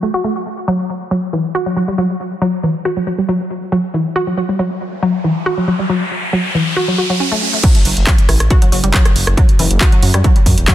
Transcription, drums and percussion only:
7.63 kick loud
7.63 closed hi-hat medium
7.63 crash loud
7.75 closed hi-hat medium
7.85 open hi-hat loud
7.97 closed hi-hat medium
8.07 kick loud
8.07 clap loud
8.07 closed hi-hat medium
8.18 closed hi-hat medium
8.29 cross-stick medium
8.29 open hi-hat loud
8.40 cross-stick medium
8.40 closed hi-hat medium
8.50 kick loud
8.50 closed hi-hat medium
8.62 closed hi-hat medium
8.72 open hi-hat loud
8.84 closed hi-hat medium
8.94 kick loud
8.94 clap loud
8.94 closed hi-hat medium
9.05 cross-stick medium
9.05 closed hi-hat medium
9.16 open hi-hat loud
9.27 cross-stick medium
9.27 closed hi-hat medium
9.37 kick loud
9.37 closed hi-hat medium
9.49 closed hi-hat medium
9.59 open hi-hat loud
9.71 closed hi-hat medium
9.81 kick loud
9.81 clap loud
9.81 closed hi-hat medium
9.92 closed hi-hat medium
10.03 open hi-hat loud
10.14 cross-stick medium
10.14 closed hi-hat medium
10.24 kick loud
10.24 closed hi-hat medium
10.36 closed hi-hat medium
10.46 kick medium
10.46 open hi-hat loud
10.58 closed hi-hat medium
10.68 kick loud
10.68 clap loud
10.68 closed hi-hat medium

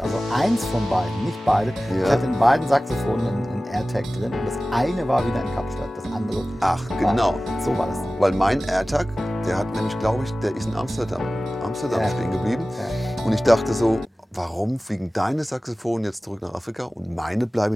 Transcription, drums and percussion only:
0.04 tambourine medium
0.33 tambourine soft
0.62 tambourine medium
0.90 tambourine soft
1.48 tambourine medium
1.76 tambourine loud
2.04 tambourine soft
2.33 tambourine medium
2.62 tambourine soft
2.91 tambourine medium
3.19 tambourine soft
3.76 tambourine medium
4.04 tambourine loud
4.60 tambourine medium
4.89 tambourine medium
5.18 tambourine medium
5.46 tambourine soft
5.76 tambourine soft
6.04 tambourine medium
6.32 tambourine loud
6.60 tambourine soft
6.89 tambourine medium
7.17 tambourine medium
7.46 tambourine medium
7.75 tambourine soft
8.03 tambourine soft
8.32 tambourine soft
8.60 tambourine medium
9.18 tambourine medium
9.46 tambourine soft
9.75 tambourine medium
10.02 tambourine soft
10.60 tambourine soft
10.89 tambourine loud
11.46 tambourine medium
11.74 tambourine medium
12.04 tambourine medium
12.33 tambourine soft
12.61 tambourine soft
12.89 tambourine medium
13.17 tambourine loud
13.75 tambourine medium
14.02 tambourine medium

